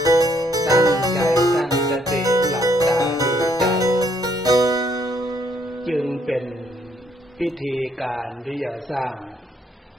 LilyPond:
<<
  \new Staff \with { instrumentName = "Harpsichord" } { \time 3/4 \key fis \phrygian \tempo 4 = 67 b'16 cis''8 a'16 b'8 cis''8 gis'8 ais'8 | cis''16 b'16 a'16 b'16 cis''8 b'8 ais'16 b'16 cis''16 ais'16 | <fis' b' dis''>2.~ | <fis' b' dis''>2. | }
  \new Staff \with { instrumentName = "Harpsichord" } { \clef bass \time 3/4 \key fis \phrygian e4 fis16 g16 fis16 e16 eis8 cis8 | fis4 e16 d16 cis16 e16 fis4 | b2.~ | b2. | }
>>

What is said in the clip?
ตั้งใจตั้งสติหลับตาดูใจจึงเป็นพิธีการที่จะสร้าง